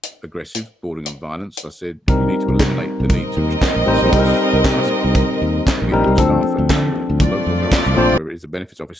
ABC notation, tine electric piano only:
X:1
M:4/4
L:1/8
Q:"Swing 16ths" 1/4=117
K:Cdor
V:1 name="Tine electric piano"
z8 | [G,CEB]3 z4 [G,CEc] | [G,CEAB]3 z4 [G,CEB] | [F,CDA]3 z4 [F,CDc] |]